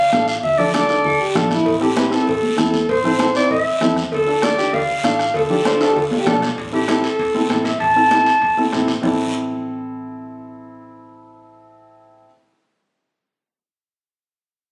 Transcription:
Already playing: clarinet F5
0.12 fingered electric bass A1, upright piano D4 F4 A4, clarinet F5, bombo rim, high conga, short guiro
0.28 clarinet F5, short guiro
0.43 fingered electric bass D2, clarinet E5, bombo low, high conga, long guiro
0.58 upright piano D4 F4 A4, clarinet D5, low conga
0.73 upright piano D4 F4 A4, clarinet D5, bombo rim, high conga, short guiro
0.89 upright piano D4 F4 A4, short guiro
1.04 fingered electric bass D2, clean electric guitar A4, bombo low, high conga, long guiro
1.20 clean electric guitar G4
1.35 fingered electric bass A1, upright piano D4 F4 A4, clean electric guitar F4, bombo rim, high conga, low conga, short guiro
1.50 clean electric guitar E4, bombo rim, high conga, short guiro
1.66 fingered electric bass A1, bombo low, cowbell, long guiro
1.80 upright piano C4 E4 A4, clarinet G4
1.96 upright piano C4 E4 B4, bombo rim, high conga, short guiro
2.11 upright piano C4 E4 A4, clarinet A4, short guiro
2.27 fingered electric bass A1, bombo low, cowbell, high conga, long guiro
2.43 high conga
2.56 fingered electric bass E2, upright piano C4 E4 A4, clarinet A4, bombo rim, high conga, short guiro
2.74 high conga, short guiro
2.89 fingered electric bass A1, clarinet C5, bombo low, cowbell, high conga, long guiro
3.04 upright piano C4 E4 A4, clarinet C5, low conga
3.19 upright piano C4 E4 A4, bombo rim, high conga, short guiro
3.34 upright piano C4 E4 C5, clarinet D5, short guiro
3.50 fingered electric bass A1, clarinet E5, bombo low, cowbell, high conga, long guiro
3.81 fingered electric bass E2, upright piano C4 E4 A4, bombo low, bombo rim, high conga, low conga, low timbale, short guiro
3.96 bombo rim, high conga, short guiro
4.12 fingered electric bass D2, clarinet A4, bombo low, cowbell, high conga, long guiro
4.27 upright piano D4 F4 A4
4.42 upright piano D4 F4 A4, clarinet D5, bombo rim, high conga, short guiro
4.58 upright piano D4 F4 G4, short guiro
4.73 fingered electric bass D2, clarinet F5, bombo low, cowbell, high conga, long guiro
5.04 fingered electric bass A1, upright piano D4 F4 A4, clarinet F5, bombo rim, high conga, low timbale, short guiro
5.19 bombo rim, short guiro
5.34 fingered electric bass D2, clarinet A4, bombo low, cowbell, high conga, long guiro
5.50 upright piano D4 F4 G4, low conga
5.65 clean electric guitar D4, upright piano D4 F4 C5, bombo rim, high conga, short guiro
5.80 upright piano D4 F4 A4, high timbale, short guiro
5.88 clean electric guitar G4
5.96 fingered electric bass D2, clean electric guitar F4, bombo low, cowbell, high conga, long guiro
6.11 high conga, low timbale
6.19 clean electric guitar G4
6.26 fingered electric bass B1, upright piano D4 F4 A4, clean electric guitar A4, bombo rim, high conga, low conga, low timbale, short guiro
6.42 bombo rim, high conga, low timbale, short guiro
6.58 fingered electric bass A1, bombo low, high conga, high timbale, long guiro
6.72 upright piano C4 E4 A4, clarinet G4
6.88 upright piano C4 E4 A4, bombo rim, high conga, high timbale, short guiro
7.04 clarinet A4, high timbale, short guiro
7.19 fingered electric bass C2, bombo low, high conga, high timbale, long guiro
7.35 upright piano C4 E4 A4, high conga
7.49 fingered electric bass A1, upright piano C4 E4 A4, clarinet A4, bombo rim, high conga, high timbale, short guiro
7.65 clarinet E5, high conga, high timbale, short guiro
7.80 fingered electric bass A1, clarinet A5, bombo low, high conga, high timbale, long guiro
7.96 upright piano C4 E4 A4
8.11 upright piano C4 E4 A4, bombo rim, high conga, high timbale, short guiro
8.26 high timbale, short guiro
8.42 fingered electric bass C2, bombo low, high conga, high timbale, long guiro
8.57 upright piano C4 E4 A4, high conga
8.72 fingered electric bass A1, upright piano C4 E4 A4, bombo low, bombo rim, high conga, high timbale, short guiro
8.88 bombo rim, high conga, high timbale, short guiro
9.02 fingered electric bass A1, upright piano C4 E4 A4, bombo low, low conga, low timbale, long guiro

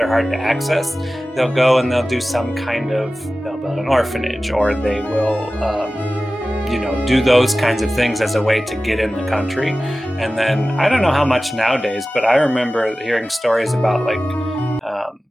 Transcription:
0.00 bass clarinet F#2, grand piano C#4, cello F#4, violin B4
0.45 bass clarinet C#3, grand piano D#4, cello G#4
0.68 grand piano E4
0.91 bass clarinet F#2, cello E4
1.13 grand piano D#4
1.36 bass clarinet C#3, grand piano E4, violin C#5
1.61 violin E5
1.82 bass clarinet F#2, grand piano F#4, violin D#5
2.05 grand piano E4, violin C#5
2.28 bass clarinet F#2, grand piano C#4, violin B4
2.73 bass clarinet C#3, grand piano D#4, cello F#4
2.97 grand piano E4
3.19 bass clarinet F#2, cello D#4
3.42 grand piano D#4
3.60 cello D#4
3.65 bass clarinet C#3, cello E4, grand piano E4
3.87 bass clarinet E2, cello F#4
4.11 bass clarinet D#2, grand piano F#4
4.34 bass clarinet C#2, grand piano E4
4.57 bass clarinet C#2, grand piano C#4, cello G#4, violin E5
4.82 violin F#5, glockenspiel D#6
5.03 bass clarinet G#2, grand piano D#4, violin G#5
5.26 grand piano E4, violin A5
5.49 bass clarinet C#2, violin G#5, glockenspiel F#6
5.73 grand piano D#4, violin F#5
5.95 bass clarinet G#2, grand piano E4, violin E5
6.19 violin D#5
6.41 bass clarinet C#2, grand piano F#4, violin C#5
6.64 grand piano E4, violin D#5
6.87 bass clarinet C#2, grand piano C#4, violin E5
7.11 violin F#5
7.32 bass clarinet G#2, grand piano D#4, violin G#5
7.55 grand piano E4, violin A5
7.77 bass clarinet C#2, violin G#5
8.00 grand piano D#4, violin F#5
8.22 bass clarinet G#2, grand piano E4, violin E5
8.45 violin D#5
8.67 bass clarinet C#2, cello E4, grand piano F#4, violin C#5
8.90 grand piano E4, violin B4
9.12 bass clarinet F#2, grand piano C#4, cello F#4, violin C#5, glockenspiel D#6
9.36 violin E5
9.57 bass clarinet C#3, grand piano D#4, violin F#5
9.80 grand piano E4, violin G#5
10.02 bass clarinet F#2, violin F#5
10.25 grand piano D#4, violin E5, glockenspiel G#5
10.46 bass clarinet C#3, cello C#4, grand piano E4, violin F#5
10.70 glockenspiel B5
10.93 bass clarinet F#2, grand piano F#4
11.16 grand piano E4
12.07 glockenspiel B5
13.22 violin E5
13.65 bass clarinet B2, cello D#4, grand piano A4, violin D#5
13.89 grand piano F#4, glockenspiel C#6
14.11 bass clarinet F#2
14.34 grand piano D#4
14.55 bass clarinet B2, violin F#5, glockenspiel A5

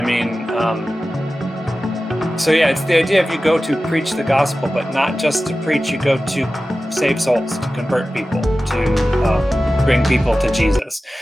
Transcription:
Already playing: string section E3 A3 C#4 F#4 E5, synth pluck F#3
0.05 darbuka tek, shaker
0.21 synth pluck A3, low conga, shaker
0.33 shaker
0.48 synth pluck F#4, darbuka tek, shaker
0.60 synth pluck E3, low conga, shaker
0.76 shaker
0.87 synth pluck A3, shaker
1.03 darbuka ka, low conga, shaker
1.14 synth pluck C#3, shaker
1.30 shaker
1.41 synth pluck F#3, low conga, shaker
1.57 shaker
1.67 darbuka ka, darbuka dum, shaker
1.83 synth pluck A3, low conga, shaker
1.95 shaker
2.10 synth pluck F#4, darbuka ka, darbuka dum, shaker
2.21 synth pluck E3, darbuka tek, low conga, shaker
2.38 shaker
2.49 synth pluck A3, shaker
2.64 darbuka tek, low conga, shaker
2.76 synth pluck C#3, darbuka tek, shaker
2.92 shaker
3.03 synth pluck F#3, low conga, shaker
3.18 darbuka tek, shaker
3.29 darbuka tek, shaker
3.46 synth pluck A3, low conga, shaker
3.57 shaker
3.73 synth pluck F#4, shaker
3.84 synth pluck E3, darbuka ka, low conga, shaker
4.00 shaker
4.11 synth pluck A3, shaker
4.26 darbuka ka, low conga, darbuka dum, shaker
4.38 synth pluck C#3, darbuka tek, shaker
4.54 shaker
4.65 synth pluck F#3, low conga, shaker
4.81 darbuka tek, shaker
4.92 shaker
5.08 synth pluck A3, low conga, shaker
5.19 shaker
5.35 synth pluck F#4, darbuka ka, shaker
5.46 synth pluck E3, low conga, shaker
5.62 shaker
5.73 synth pluck A3, shaker
5.89 low conga, shaker
6.00 synth pluck C#3, darbuka ka, darbuka dum, shaker
6.16 shaker
6.27 synth pluck F#3, low conga, shaker
6.43 darbuka ka, darbuka dum, shaker
6.54 darbuka tek, shaker
6.70 synth pluck A3, low conga, shaker
6.82 shaker
6.97 synth pluck F#4, darbuka tek, shaker
7.07 synth pluck E3, darbuka tek, low conga, shaker
7.24 shaker
7.35 synth pluck A3, shaker
7.51 darbuka ka, darbuka tek, low conga, shaker
7.62 synth pluck C#3, darbuka tek, darbuka dum, shaker
7.78 darbuka ka, shaker
7.89 synth pluck F#3, low conga, shaker
8.06 shaker
8.16 darbuka ka, shaker
8.32 synth pluck A3, darbuka dum, low conga, shaker
8.43 analog synth bass F#1, string section E3 A3 C#4 F#4 A4, synth pluck F#3, soft synth lead A4, kick, closed hi-hat, low conga, shaker
8.59 closed hi-hat, darbuka ka, shaker
8.71 soft synth lead B4, darbuka tek, shaker
8.86 synth pluck A3, closed hi-hat, darbuka dum, low conga, shaker
8.98 clap, closed hi-hat, shaker
9.13 synth pluck F#4, darbuka tek, shaker
9.25 synth pluck E3, soft synth lead C#5, low conga, shaker
9.40 kick, shaker
9.51 analog synth bass C#2, synth pluck A3, soft synth lead E5, closed hi-hat, shaker
9.67 darbuka ka, low conga, shaker
9.78 synth pluck C#3, darbuka dum, shaker
9.95 shaker
10.05 synth pluck F#3, clap, closed hi-hat, low conga, shaker
10.21 kick, shaker
10.32 soft synth lead C#5, darbuka ka, shaker
10.48 synth pluck A3, closed hi-hat, low conga, shaker
10.59 analog synth bass F#1, soft synth lead B4, kick, closed hi-hat, shaker
10.75 synth pluck F#4, closed hi-hat, darbuka ka, shaker

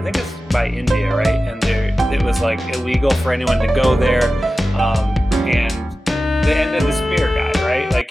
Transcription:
Already playing: upright bass F#2, upright piano D3 G#3 C4
0.14 upright bass E2, snare, closed hi-hat
0.51 upright bass A#1, kick, closed hi-hat
0.87 upright bass A1, upright piano C5, kick, closed hi-hat
1.11 upright piano D5
1.25 upright piano E5, kick, closed hi-hat
1.47 muted upright bass stroke
1.62 upright bass G1, snare, closed hi-hat
1.98 upright piano E3 G3 C4 G5, kick, closed hi-hat
2.20 kick
2.36 upright bass F2, closed hi-hat
2.58 snare
2.73 closed hi-hat
2.94 muted upright bass stroke, kick
3.10 upright bass E2, snare, closed hi-hat
3.47 upright bass F1, upright piano E5, closed hi-hat
3.60 upright piano C#5
3.68 upright piano D5
3.83 upright bass E1, upright piano D3 G3 A#3, kick, closed hi-hat
4.06 upright piano C5
4.21 upright piano D5, closed hi-hat
4.43 upright piano E5, muted upright bass stroke
4.58 upright bass G1, snare, closed hi-hat
4.79 upright piano G5
4.94 kick, closed hi-hat
5.16 kick
5.31 upright bass D#2, upright piano F3 G3 C#4, snare, closed hi-hat
5.53 kick
5.70 closed hi-hat
5.91 muted upright bass stroke
6.06 upright bass C#2, alto saxophone D#4, snare, closed hi-hat
6.43 upright bass D#2, kick, open hi-hat
6.78 upright bass D2, upright piano D3 G3 C4 D#4, alto saxophone A4, kick, closed hi-hat
6.88 upright piano E5
7.17 kick, closed hi-hat
7.54 upright bass E2, alto saxophone G4, snare, closed hi-hat
7.91 alto saxophone F4, kick, closed hi-hat

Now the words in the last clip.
think it's by India, right? And there, it was like illegal for anyone to go there. Um, and the end of the spear guy, right? Like